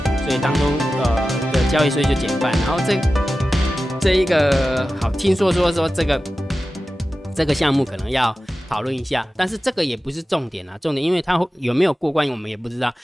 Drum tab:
HH |xxoxxxoxxxoxxxox|xxoxxxoxxxoxxxox|xxxxxxxxxxxxxxxx|xxxxxxxxxxxxxxxx|
SD |----o-------o---|-o--o-------o---|----o-------o---|----o-------o---|
BD |o---o---o---o---|o---o---o--oo---|o---o---o---o---|o---o---o--oo---|

HH |xxxxxxxxxxxxxxxx|xxxxxxxxxxxxxxxx|
SD |----o-------o---|----o-------o---|
BD |o---o---o---o---|o---o---o--oo---|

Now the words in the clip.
所以当冲呃的交易税就减半，然后这。这一个好，听说说说这个这个项目可能要讨论一下，但是这个也不是重点啊，重点因为它有没有过关我们也不知道。